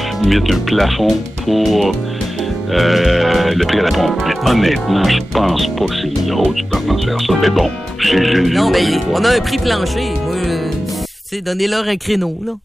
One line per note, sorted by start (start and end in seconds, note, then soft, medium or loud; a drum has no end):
0.00 0.22 G#1 medium
0.00 0.13 C#3 medium
0.00 0.13 G#3 medium
0.00 0.22 G#3 medium
0.00 0.13 B3 medium
0.00 0.22 B3 medium
0.00 0.22 C#4 medium
0.00 0.13 E4 medium
0.00 0.65 E4 medium
0.11 snare soft
0.11 ride soft
0.23 0.51 F#1 medium
0.23 0.41 F#2 medium
0.23 0.41 E3 medium
0.23 0.42 A#3 medium
0.23 0.42 D4 medium
0.23 kick soft
0.23 ride medium
0.41 0.78 E3 medium
0.41 0.78 A3 medium
0.41 0.78 A#3 medium
0.41 0.78 D4 medium
0.41 0.79 F#4 medium
0.51 0.79 A#1 medium
0.51 0.69 F#2 medium
0.51 0.70 E3 medium
0.51 0.70 A#3 medium
0.51 0.70 D4 medium
0.51 kick soft
0.51 snare medium
0.51 hi-hat pedal medium
0.51 ride medium
0.69 ride soft
0.80 0.95 B1 medium
0.80 0.97 B2 medium
0.80 0.98 D#3 medium
0.80 0.98 A#3 medium
0.80 0.99 C#4 medium
0.80 kick soft
0.80 ride medium
1.08 1.35 C#2 medium
1.08 1.26 B2 medium
1.08 1.26 D#3 medium
1.08 1.27 A#3 medium
1.08 1.27 C#4 medium
1.08 kick soft
1.08 snare medium
1.08 hi-hat pedal medium
1.08 ride medium
1.26 ride medium
1.37 1.64 D#2 medium
1.37 1.54 B2 medium
1.37 1.55 D#3 medium
1.37 1.55 A#3 medium
1.37 1.55 C#4 medium
1.37 kick soft
1.37 ride medium
1.64 1.80 F#2 medium
1.64 1.82 B2 medium
1.64 1.82 D#3 medium
1.64 1.83 A#3 medium
1.64 1.83 C#4 medium
1.64 kick soft
1.64 snare medium
1.64 hi-hat pedal medium
1.64 ride medium
1.81 2.19 F3 medium
1.81 2.19 G#3 medium
1.81 2.19 C4 medium
1.81 2.19 D4 medium
1.81 2.20 G4 medium
1.81 muted upright bass stroke soft
1.81 ride medium
1.92 2.10 A#2 medium
1.92 2.20 A#2 medium
1.92 2.10 G#3 medium
1.92 2.11 D4 medium
1.92 2.11 G4 medium
1.92 kick soft
1.92 ride medium
2.20 2.48 F2 medium
2.20 2.38 A#2 medium
2.20 2.38 G#3 medium
2.20 2.39 D4 medium
2.20 2.39 G4 medium
2.20 kick soft
2.20 snare medium
2.20 hi-hat pedal medium
2.20 ride medium
2.37 2.75 F3 medium
2.37 2.74 G#3 medium
2.37 2.75 C4 medium
2.37 2.75 D4 medium
2.37 2.75 G4 medium
2.37 ride medium
2.48 2.76 G2 medium
2.48 2.66 A#2 medium
2.48 2.66 G#3 medium
2.48 2.67 D4 medium
2.48 2.67 G4 medium
2.48 kick soft
2.76 3.04 A#2 medium
2.76 2.95 A#2 medium
2.76 2.92 F3 medium
2.76 2.92 G#3 medium
2.76 2.95 G#3 medium
2.76 2.92 C4 soft
2.76 2.92 D4 medium
2.76 2.96 D4 medium
2.76 2.96 G4 medium
2.76 2.93 G4 medium
2.76 hi-hat pedal medium
2.94 snare medium
3.04 3.33 A2 medium
3.04 3.24 A2 medium
3.04 3.24 G#3 medium
3.04 3.24 C#4 medium
3.04 3.24 D#4 medium
3.04 kick medium
3.04 crash medium
3.21 3.48 E3 medium
3.21 3.49 B3 medium
3.21 3.48 C#4 medium
3.21 3.49 F#4 loud
3.33 3.61 F#2 medium
3.33 3.51 A2 medium
3.33 3.52 G#3 medium
3.33 3.52 C#4 medium
3.33 3.52 D#4 medium
3.33 kick soft
3.33 snare medium
3.33 hi-hat pedal medium
3.33 ride medium
3.51 ride medium
3.60 3.89 E2 medium
3.60 3.79 A2 medium
3.60 3.87 E3 medium
3.60 3.87 G#3 medium
3.60 3.80 G#3 medium
3.60 3.88 B3 medium
3.60 3.87 C#4 medium
3.60 3.80 C#4 medium
3.60 3.81 D#4 medium
3.60 kick soft
3.60 ride medium
3.89 4.05 D#2 medium
3.89 4.08 A2 soft
3.89 4.16 G#3 medium
3.89 4.08 G#3 medium
3.89 4.16 B3 medium
3.89 4.16 C#4 medium
3.89 4.08 C#4 medium
3.89 4.09 D#4 medium
3.89 4.16 E4 loud
3.89 kick soft
3.89 snare medium
3.89 hi-hat pedal medium
3.89 ride medium
4.05 4.16 F#3 medium
4.05 4.16 A3 medium
4.05 4.16 C4 medium
4.05 4.17 D4 medium
4.05 4.17 E4 medium
4.05 muted upright bass stroke soft
4.05 ride soft
4.16 4.46 D2 medium
4.16 4.36 D3 soft
4.16 4.33 F#3 medium
4.16 4.36 F#3 medium
4.16 4.32 A3 medium
4.16 4.31 C4 medium
4.16 4.36 C4 medium
4.16 4.33 E4 loud
4.16 4.37 E4 medium
4.16 kick soft
4.16 ride medium
4.32 4.60 E3 medium
4.32 4.60 A3 medium
4.32 4.60 C4 medium
4.32 4.60 F#4 medium
4.32 ride soft
4.46 4.74 C2 medium
4.46 4.64 D3 medium
4.46 4.64 F#3 medium
4.46 4.65 C4 medium
4.46 4.65 E4 medium
4.46 kick soft
4.46 snare medium
4.46 hi-hat pedal medium
4.46 ride medium
4.62 4.73 F#3 medium
4.62 4.73 A3 medium
4.62 4.74 C4 medium
4.62 4.74 D4 medium
4.62 4.74 E4 medium
4.62 ride medium
4.74 5.02 A1 medium
4.74 4.92 D3 medium
4.74 5.17 E3 medium
4.74 4.93 F#3 medium
4.74 5.17 A3 medium
4.74 5.17 C4 medium
4.74 4.93 C4 soft
4.74 4.93 E4 medium
4.74 5.17 F#4 medium
4.74 kick soft
4.74 ride medium
5.02 5.19 B1 loud
5.02 5.20 D3 medium
5.02 5.18 F#3 medium
5.02 5.21 F#3 medium
5.02 5.18 A3 medium
5.02 5.21 C4 medium
5.02 5.18 C4 medium
5.02 5.19 D4 medium
5.02 5.21 E4 medium
5.02 5.19 F#4 medium
5.02 kick soft
5.02 snare medium
5.02 hi-hat pedal medium
5.02 ride medium
5.20 ride soft
5.30 5.58 C#2 medium
5.30 5.49 C#3 medium
5.30 5.49 F3 medium
5.30 5.49 A#3 medium
5.30 5.50 D#4 medium
5.30 kick soft
5.30 ride medium
5.48 ride medium
5.58 5.86 D#2 medium
5.58 5.77 C#3 medium
5.58 5.77 F3 medium
5.58 5.75 G#3 medium
5.58 5.77 A#3 medium
5.58 5.75 A#3 medium
5.58 5.76 C#4 medium
5.58 5.77 D#4 medium
5.58 5.76 D#4 medium
5.58 5.76 F4 medium
5.58 kick soft
5.58 snare medium
5.58 hi-hat pedal medium
5.58 ride medium
5.86 6.03 F2 medium
5.86 6.05 C#3 medium
5.86 6.05 F3 medium
5.86 6.06 A#3 medium
5.86 6.06 D#4 medium
5.86 kick soft
5.86 ride medium
6.05 muted upright bass stroke soft
6.15 6.43 F#2 medium
6.15 6.34 C#3 medium
6.15 6.34 F3 medium
6.15 6.34 A#3 medium
6.15 6.35 D#4 medium
6.15 kick soft
6.15 snare medium
6.15 hi-hat pedal medium
6.15 ride medium
6.34 6.44 G3 medium
6.34 6.44 A#3 medium
6.34 6.44 C#4 medium
6.34 6.45 D#4 medium
6.34 6.45 G4 medium
6.44 6.72 G2 medium
6.44 6.62 D#3 medium
6.44 6.63 A#3 medium
6.44 6.63 C#4 medium
6.44 6.63 G4 medium
6.44 kick soft
6.44 ride medium
6.73 7.01 G#2 medium
6.73 6.91 D#3 medium
6.73 6.91 A#3 medium
6.73 6.92 C#4 medium
6.73 6.92 G4 medium
6.73 kick soft
6.73 snare medium
6.73 hi-hat pedal medium
6.73 ride medium
6.90 7.00 G3 medium
6.90 7.01 A#3 medium
6.90 7.01 C#4 medium
6.90 7.01 D#4 medium
6.90 7.02 G4 medium
6.90 kick medium
7.01 7.28 A#2 medium
7.01 7.20 D#3 medium
7.01 7.20 A#3 medium
7.01 7.21 C#4 medium
7.01 7.21 G4 medium
7.01 kick soft
7.01 ride medium
7.19 ride medium
7.29 7.57 G2 medium
7.29 7.48 D#3 medium
7.29 7.57 D#3 medium
7.29 7.45 G3 medium
7.29 7.45 A#3 soft
7.29 7.57 A#3 medium
7.29 7.49 A#3 medium
7.29 7.45 C#4 soft
7.29 7.57 C#4 medium
7.29 7.49 C#4 medium
7.29 7.45 D#4 soft
7.29 7.46 G4 medium
7.29 7.49 G4 medium
7.29 7.58 G4 loud
7.29 hi-hat pedal medium
7.29 high tom medium
7.47 high tom medium
7.58 7.86 D#2 medium
7.58 7.74 F#3 soft
7.58 7.77 G#3 soft
7.58 7.74 A#3 soft
7.58 7.89 A#3 medium
7.58 7.74 B3 soft
7.58 7.77 B3 soft
7.58 7.75 D#4 medium
7.58 7.78 F#4 soft
7.58 7.78 A#4 soft
7.58 7.89 B4 medium
7.58 kick medium
7.58 crash medium
7.62 7.89 F#3 medium
7.62 7.89 D#4 medium
7.87 8.15 C#2 medium
7.87 8.05 G#3 medium
7.87 8.05 B3 medium
7.87 8.05 F#4 medium
7.87 8.06 A#4 medium
7.87 kick soft
7.87 hi-hat pedal medium
7.87 ride medium
8.04 8.43 F#3 medium
8.04 8.43 B3 medium
8.04 8.43 D#4 medium
8.04 8.43 A#4 loud
8.04 snare medium
8.04 ride medium
8.15 8.44 B1 medium
8.15 8.34 G#3 soft
8.15 8.34 B3 soft
8.15 8.34 F#4 soft
8.15 8.35 A#4 medium
8.34 snare soft
8.44 8.72 A#1 medium
8.44 8.62 G#3 medium
8.44 8.62 B3 medium
8.44 8.63 F#4 medium
8.44 8.63 A#4 medium
8.44 kick soft
8.44 hi-hat pedal medium
8.44 ride medium
8.63 8.89 D#3 medium
8.63 8.89 A3 medium
8.63 8.88 C#4 medium
8.63 8.89 F#4 medium
8.72 9.01 D#2 medium
8.72 8.91 D#3 soft
8.72 8.88 F#3 medium
8.72 8.91 A3 soft
8.72 8.88 A3 soft
8.72 8.91 C#4 soft
8.72 8.89 C#4 soft
8.72 8.89 D#4 medium
8.72 8.92 F#4 medium
8.72 kick soft
8.72 ride medium
8.90 9.17 D#3 medium
8.90 9.17 A3 medium
8.90 9.16 C#4 medium
8.90 9.17 F#4 medium
9.00 9.29 F#2 medium
9.00 9.19 D#3 soft
9.00 9.19 A3 medium
9.00 9.19 C#4 medium
9.00 9.19 F#4 medium
9.00 kick soft
9.00 hi-hat pedal medium
9.00 ride medium
9.18 9.29 F#3 medium
9.18 9.29 A#3 medium
9.18 9.29 C#4 medium
9.18 9.29 E4 medium
9.29 9.48 G#2 soft
9.29 9.57 G#2 medium
9.29 9.59 E3 medium
9.29 9.48 F#3 soft
9.29 9.59 B3 medium
9.29 9.58 C4 medium
9.29 9.48 C4 medium
9.29 9.49 E4 medium
9.29 9.59 F#4 medium
9.29 kick soft
9.29 ride medium
9.47 snare soft
9.56 9.86 E2 medium
9.56 9.76 G#2 soft
9.56 9.76 F#3 medium
9.56 9.87 F#3 medium
9.56 9.87 B3 medium
9.56 9.76 C4 medium
9.56 9.87 C4 medium
9.56 9.88 C4 soft
9.56 9.76 E4 medium
9.56 9.87 E4 medium
9.56 9.87 B4 medium
9.56 kick soft
9.56 hi-hat pedal medium
9.56 ride medium
9.60 9.88 E4 medium
9.75 ride soft
9.85 10.14 C#2 medium
9.85 10.04 C#3 soft
9.85 10.05 E3 soft
9.85 10.33 E3 medium
9.85 10.05 B3 soft
9.85 10.33 B3 medium
9.85 10.06 D#4 medium
9.85 10.33 D#4 medium
9.85 10.33 G#4 medium
9.85 kick soft
9.85 ride medium
10.15 10.43 D#2 medium
10.15 10.34 C#3 medium
10.15 10.34 E3 soft
10.15 10.34 B3 medium
10.15 10.34 D#4 medium
10.15 kick soft
10.15 hi-hat pedal medium
10.15 ride medium
10.33 10.45 D#3 medium
10.33 10.45 G#3 medium
10.33 10.45 B3 medium
10.33 10.45 F#4 medium
10.33 ride soft
10.43 10.72 E2 medium
10.43 10.62 C#3 soft
10.43 10.72 D#3 medium
10.43 10.62 E3 soft
10.43 10.72 G#3 medium
10.43 10.63 B3 medium
10.43 10.72 B3 medium
10.43 10.63 D#4 soft
10.43 10.72 E4 medium
10.43 kick soft
10.43 ride medium
10.61 10.99 E3 medium
10.61 10.99 G#3 medium
10.61 11.00 B3 medium
10.61 11.00 D#4 medium
10.72 11.00 F#2 medium
10.72 10.91 C#3 medium
10.72 10.91 E3 soft
10.72 10.91 B3 medium
10.72 10.92 D#4 medium
10.72 kick soft
10.72 hi-hat pedal medium
10.72 ride medium
10.88 11.05 F#3 medium
10.88 11.05 A#3 medium
10.88 11.05 B3 medium
10.88 11.05 D#4 medium
10.88 snare medium
10.88 ride medium
11.01 11.05 G#2 medium
11.01 11.05 G#3 soft
11.01 11.05 B3 soft